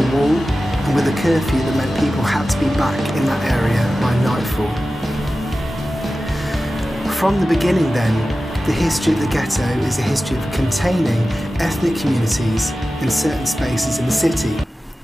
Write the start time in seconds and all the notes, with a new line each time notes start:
Already playing: D3 F#3 A3 D4 E4 F#4 A4 D5
0.00 B1 D3 A3 D4, tambourine
0.23 D2 E4, open hi-hat, tambourine
0.47 G1 G2 D3 G3 A#3 D4 F#5, kick, open hi-hat, tambourine
0.52 G4
0.74 C#2 A#3, kick, open hi-hat, tambourine
0.98 G1 G3, snare, open hi-hat, tambourine
1.23 G1 G2 D3 G3 A#3, open hi-hat, tambourine
1.48 G1 A4 E5, kick, open hi-hat
1.73 G1 D4, open hi-hat, tambourine
1.98 E2 G2 D3 G3 A#3, snare, open hi-hat, tambourine
2.24 G1 D4, open hi-hat, tambourine
2.48 G1 G2 D3 G3 A#3 D4 G4 D5, kick, open hi-hat, tambourine
2.53 G3
2.73 G2 A#3, kick, open hi-hat, tambourine
2.98 G1 G3, snare, open hi-hat, tambourine
3.24 G1 G2 D3 G3 A#3, open hi-hat, tambourine
3.49 D2 A4 D5, kick, open hi-hat, tambourine
3.75 G1 D4, open hi-hat, tambourine
4.01 E1 G2 D3 G3 A#3, snare, tambourine
4.25 G1 D4, snare, tambourine
4.38 snare
4.51 D2 D3 F#3 A3 D4 F#5, kick, closed hi-hat
4.55 F#4
4.76 D2, kick, closed hi-hat
5.01 D2 F#3, snare, closed hi-hat
5.27 A3, kick, closed hi-hat
5.50 D2 D3 F#3 A3 D4 F#4 E5, kick, closed hi-hat
5.78 D2 E4, closed hi-hat
6.03 D2 A3, snare, closed hi-hat
6.27 D2 D3 A3 D4 E4, kick, closed hi-hat
6.52 D2 D3 F#3 A3 D4 F#4 D5, kick, closed hi-hat
6.79 C#5, kick, closed hi-hat
7.04 D2 F#3 D5, snare, closed hi-hat
7.28 D2 A3 F#5, kick, closed hi-hat
7.53 D2 D3 F#3 A3 D4 F#4 D5, kick, closed hi-hat
7.79 E4, closed hi-hat
8.03 D2 A3 D5, snare, closed hi-hat
8.29 D2 D3 A3 D4 E4, kick, closed hi-hat
8.53 G1 G2 D3 G3 A#3 D4 A5, kick, closed hi-hat
8.57 G4
8.80 G1, kick, closed hi-hat
9.04 G1 G3, snare, closed hi-hat
9.30 A#3 G5, kick, closed hi-hat
9.53 G1 G2 D3 G3 A#3 D4 G4 G5, kick, closed hi-hat
9.79 G1 D4 F#5, closed hi-hat
10.05 G1 A#3 E5, snare, closed hi-hat
10.30 G1 G2 D3 G3 D4 E5, kick, closed hi-hat
10.54 G1 G2 D3 G3 A#3 D4 G4 D5, kick, closed hi-hat
10.58 G3
10.80 kick, closed hi-hat
11.04 G1 G3 D5, snare, closed hi-hat
11.30 G1 A#3, kick, closed hi-hat
11.54 G1 G2 D3 G3 A#3 D4 G4, kick, closed hi-hat
11.80 D4, closed hi-hat
12.06 G1 A#3, snare, closed hi-hat
12.31 G1 G2 D3 G3 D4, kick, closed hi-hat
12.56 D2 D3 F#3 A3 D4 F#5, kick, closed hi-hat
12.60 F#4
12.82 D2, kick, closed hi-hat
13.07 D2 F#3, snare, closed hi-hat
13.33 A3, kick, snare, closed hi-hat
13.56 D2 D3 F#3 A3 D4 F#4 E5, kick, closed hi-hat
13.83 D2 E4, closed hi-hat
14.07 D2 A3, snare, closed hi-hat
14.33 D2 D3 A3 D4 E4, kick, closed hi-hat
14.57 D2 D3 F#3 A3 D4 F#4 D5, kick, closed hi-hat